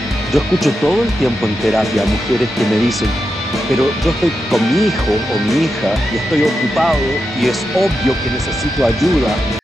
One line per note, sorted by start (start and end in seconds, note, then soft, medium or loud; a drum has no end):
0.00 0.10 D#3 medium
0.00 0.12 F#3 medium
0.00 0.13 B3 medium
0.00 0.10 D#4 medium
0.11 0.53 G#1 medium
0.11 0.60 G#2 loud
0.11 0.61 D#3 loud
0.11 0.38 G#3 loud
0.11 0.38 B3 loud
0.11 0.35 D#4 loud
0.11 0.57 D#5 medium
0.11 kick loud
0.11 crash medium
0.24 snare soft
0.36 0.61 G#3 medium
0.36 0.63 B3 medium
0.36 0.63 D#4 medium
0.36 kick medium
0.60 0.81 G#2 medium
0.60 1.58 G#2 medium
0.60 1.57 D#3 medium
0.60 1.36 G#3 loud
0.60 1.35 B3 loud
0.60 snare loud
0.60 crash medium
0.64 1.33 D#4 loud
0.83 1.05 G#1 medium
0.83 1.57 G#3 medium
0.83 1.58 B3 medium
0.83 1.59 D#4 medium
1.08 1.29 G#1 loud
1.08 kick loud
1.08 crash medium
1.32 1.54 F#2 medium
1.32 1.60 D#4 medium
1.37 1.59 G#3 medium
1.37 1.59 B3 medium
1.57 1.78 G#1 medium
1.57 2.06 D#3 medium
1.57 1.84 G#3 medium
1.57 1.83 B3 medium
1.57 snare medium
1.61 1.82 D#4 medium
1.81 2.02 F#1 medium
1.81 2.06 B3 medium
1.81 2.06 D#4 medium
1.81 snare loud
1.86 2.07 G#3 medium
1.96 snare loud
2.07 2.48 G1 medium
2.07 2.54 G2 loud
2.07 2.56 D3 loud
2.07 2.34 G3 loud
2.07 2.32 B3 medium
2.07 2.31 D4 loud
2.07 2.81 E5 medium
2.07 kick loud
2.07 splash medium
2.07 crash medium
2.32 2.57 G3 soft
2.32 2.57 B3 medium
2.32 2.57 D4 medium
2.56 3.53 G2 loud
2.56 2.77 G2 medium
2.56 3.52 D3 loud
2.56 3.31 G3 loud
2.56 3.30 B3 loud
2.56 3.29 D4 loud
2.56 snare loud
2.56 crash medium
2.79 3.00 G1 medium
2.79 3.52 G3 medium
2.79 3.53 B3 medium
2.79 3.54 D4 medium
2.79 3.50 D5 loud
3.04 3.25 G1 medium
3.04 kick loud
3.04 crash medium
3.29 3.50 E2 medium
3.29 3.53 G3 medium
3.29 3.54 B3 medium
3.29 3.55 D4 medium
3.53 3.74 G1 medium
3.53 4.00 D3 medium
3.53 3.79 G3 medium
3.53 3.77 B3 medium
3.53 3.77 D4 medium
3.53 3.98 D5 medium
3.53 snare loud
3.53 crash medium
3.77 3.98 E2 medium
3.77 4.02 G3 medium
3.77 4.01 B3 medium
3.77 4.01 D4 medium
4.01 4.43 D#2 medium
4.01 4.47 D#3 loud
4.01 4.28 G3 loud
4.01 4.27 A#3 loud
4.01 4.26 D#4 loud
4.01 4.53 D#5 loud
4.01 kick loud
4.01 crash medium
4.15 snare soft
4.26 4.49 G3 medium
4.26 4.50 A#3 medium
4.26 4.51 D#4 medium
4.49 5.47 D#3 loud
4.49 4.71 D#3 medium
4.49 5.26 G3 medium
4.49 5.25 A#3 loud
4.49 5.23 D#4 loud
4.49 5.44 G5 loud
4.49 snare loud
4.49 crash medium
4.72 4.95 D#2 medium
4.72 5.47 G3 medium
4.72 5.48 A#3 medium
4.72 5.49 D#4 medium
4.99 5.20 D#2 medium
4.99 kick loud
4.99 crash medium
5.22 5.43 C3 medium
5.22 5.49 D#4 medium
5.26 5.47 G3 medium
5.26 5.49 A#3 medium
5.47 5.68 D#2 medium
5.47 5.95 D#3 medium
5.47 5.74 G3 medium
5.47 5.73 A#3 medium
5.47 5.71 D#4 medium
5.47 snare loud
5.47 crash medium
5.71 5.93 C2 medium
5.71 5.97 G3 medium
5.71 5.96 A#3 medium
5.71 5.95 D#4 medium
5.96 6.38 B1 loud
5.96 6.43 B2 loud
5.96 6.44 D#3 loud
5.96 6.24 F#3 loud
5.96 6.23 B3 loud
5.96 6.20 D#4 loud
5.96 6.70 B5 loud
5.96 kick loud
5.96 crash medium
6.22 6.44 F#3 soft
6.22 6.46 B3 medium
6.22 6.46 D#4 medium
6.44 6.65 B2 medium
6.44 7.43 B2 loud
6.44 7.42 D#3 loud
6.44 7.20 F#3 loud
6.44 7.20 B3 loud
6.44 7.18 D#4 loud
6.44 snare loud
6.44 crash medium
6.69 6.90 B1 medium
6.69 7.42 F#3 medium
6.69 7.43 B3 medium
6.69 7.43 D#4 medium
6.69 7.21 B5 loud
6.93 7.14 B1 medium
6.93 kick loud
6.93 crash medium
7.18 7.39 A2 loud
7.18 7.43 F#3 medium
7.18 7.45 B3 medium
7.18 7.45 D#4 medium
7.22 7.94 F#5 loud
7.42 7.64 B1 medium
7.42 7.91 D#3 medium
7.42 7.69 F#3 medium
7.42 7.69 B3 medium
7.42 snare loud
7.42 crash medium
7.46 7.66 D#4 medium
7.66 7.88 A1 medium
7.66 7.92 F#3 medium
7.66 7.93 B3 medium
7.66 7.90 D#4 medium
7.91 8.33 E1 medium
7.91 8.40 E3 loud
7.91 8.17 G3 loud
7.91 8.16 B3 loud
7.91 8.14 E4 loud
7.91 8.42 G5 medium
7.91 kick loud
8.03 kick medium
8.15 8.41 G3 medium
8.15 8.42 B3 medium
8.15 8.42 E4 medium
8.15 kick medium
8.27 kick medium
8.39 8.61 E2 medium
8.39 9.38 E3 loud
8.39 9.15 G3 medium
8.39 9.14 B3 loud
8.39 9.59 G5 medium
8.39 kick medium
8.43 9.12 E4 loud
8.52 kick medium
8.63 8.86 E1 medium
8.63 9.37 G3 medium
8.63 9.38 B3 medium
8.63 9.39 E4 medium
8.63 kick medium
8.77 kick medium
8.89 9.10 E1 medium
8.89 kick loud
9.02 snare medium
9.13 9.35 D2 medium
9.13 9.38 G3 medium
9.13 9.40 B3 medium
9.13 9.39 D4 loud
9.13 9.40 E4 medium
9.13 kick loud
9.27 snare medium
9.38 9.59 E1 medium
9.38 9.59 E3 medium
9.38 9.59 G3 medium
9.38 9.59 B3 medium
9.38 9.59 E4 loud
9.38 9.59 E4 medium
9.38 kick loud
9.50 snare medium